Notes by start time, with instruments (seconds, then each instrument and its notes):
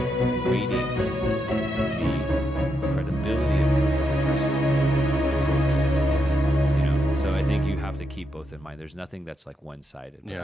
Already playing: violin section B4
0.20 double bass section B1, cello section B2, viola section F#3 F#4, violin section B4
0.45 double bass section B1, cello section B2, viola section F#3 F#4, violin section B4
0.71 double bass section B1, cello section B2, viola section F#3 F#4, violin section B4 D#5
0.97 double bass section A1, cello section A2, viola section F#3 F#4, violin section C#5
1.23 double bass section A1, cello section A2, viola section F#3 F#4, violin section C#5
1.48 double bass section A1, cello section A2, viola section F#3 F#4, violin section C#5 E5
1.75 double bass section A1, cello section A2, viola section F#3 F#4, violin section C#5
1.89 violin section D#5
2.02 double bass section C#2, cello section C#3, viola section E3 D#4, violin section C#5
2.29 double bass section C#2, cello section C#3, viola section E3 D#4, violin section C#5
2.56 double bass section C#2, cello section C#3, viola section E3 D#4, violin section C#5
2.82 double bass section C#2, cello section C#3, viola section E3 D#4, violin section C#5
3.09 double bass section C#2, timpani C#3, cello section C#3, viola section E3 D#4, violin section C#5 D#5